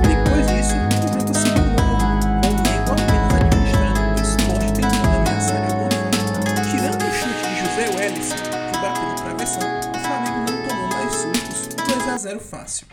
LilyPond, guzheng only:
\new Staff \with { instrumentName = "Guzheng" } { \time 4/4 \key gis \phrygian \tempo 4 = 138 gis'8 dis'8 fis'8 gis'4. dis'8 fis'8 | e'8 gis'4 fis'8 gis'8. fis'16 e'8 gis'8 | a'8 e'8 gis'8 a'4. e'8 gis'8 | fis'8 a'4 gis'8 a'8. gis'16 fis'8 a'8 |
gis'8 dis'8 fis'8 gis'4. dis'8 fis'8 | e'8 gis'4 fis'8 gis'8. fis'16 e'8 gis'8 | a'8 e'8 gis'8 a'4. e'8 gis'8 | }